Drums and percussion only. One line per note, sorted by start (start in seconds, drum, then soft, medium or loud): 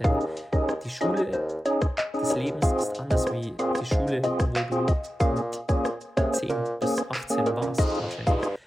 0.04 kick loud
0.04 shaker medium
0.21 shaker medium
0.37 closed hi-hat medium
0.37 shaker medium
0.53 kick medium
0.53 shaker medium
0.69 cross-stick medium
0.69 shaker medium
0.85 shaker soft
1.01 closed hi-hat medium
1.01 shaker medium
1.17 shaker medium
1.33 shaker medium
1.49 shaker medium
1.66 closed hi-hat medium
1.66 shaker medium
1.81 kick medium
1.81 cross-stick medium
1.81 shaker medium
1.98 clap medium
1.98 shaker medium
2.14 shaker medium
2.30 closed hi-hat medium
2.30 shaker medium
2.46 shaker medium
2.62 kick loud
2.62 maracas medium
2.62 shaker medium
2.78 maracas soft
2.78 shaker medium
2.95 closed hi-hat medium
2.95 maracas soft
2.95 shaker medium
3.11 kick medium
3.11 maracas medium
3.11 shaker medium
3.27 cross-stick medium
3.27 shaker medium
3.27 maracas medium
3.42 maracas medium
3.42 shaker medium
3.59 closed hi-hat medium
3.59 shaker medium
3.59 maracas medium
3.75 cross-stick medium
3.75 shaker medium
3.75 maracas medium
3.91 kick medium
3.91 shaker medium
3.91 maracas medium
4.07 shaker medium
4.07 maracas soft
4.24 closed hi-hat medium
4.24 shaker medium
4.24 maracas soft
4.39 kick medium
4.39 cross-stick medium
4.39 shaker medium
4.39 maracas medium
4.56 cross-stick medium
4.56 clap medium
4.56 shaker medium
4.56 maracas medium
4.72 maracas medium
4.72 shaker medium
4.88 kick loud
4.88 closed hi-hat medium
4.88 maracas soft
4.88 shaker medium
5.04 maracas medium
5.04 shaker medium
5.20 kick loud
5.20 shaker medium
5.20 maracas medium
5.36 maracas medium
5.36 shaker medium
5.53 closed hi-hat medium
5.53 shaker medium
5.53 maracas medium
5.69 kick medium
5.69 shaker medium
5.69 maracas medium
5.85 cross-stick medium
5.85 shaker medium
5.85 maracas medium
6.01 maracas medium
6.01 shaker soft
6.17 kick medium
6.17 cross-stick medium
6.17 closed hi-hat medium
6.17 shaker medium
6.17 maracas medium
6.33 shaker medium
6.33 maracas medium
6.49 high timbale medium
6.49 shaker medium
6.49 maracas medium
6.65 maracas soft
6.65 shaker medium
6.82 closed hi-hat medium
6.82 shaker medium
6.82 maracas soft
6.98 cross-stick medium
6.98 shaker medium
6.98 maracas medium
7.14 clap medium
7.14 shaker medium
7.14 maracas medium
7.30 maracas medium
7.30 shaker medium
7.46 closed hi-hat medium
7.46 high timbale medium
7.46 maracas soft
7.46 shaker medium
7.62 high timbale medium
7.62 maracas medium
7.62 shaker medium
7.78 kick loud
7.78 crash loud
7.78 maracas medium
7.78 shaker medium
7.94 maracas soft
7.94 shaker medium
8.11 closed hi-hat medium
8.11 maracas medium
8.11 shaker medium
8.27 kick medium
8.27 maracas medium
8.27 shaker medium
8.43 cross-stick loud
8.43 shaker medium
8.43 maracas medium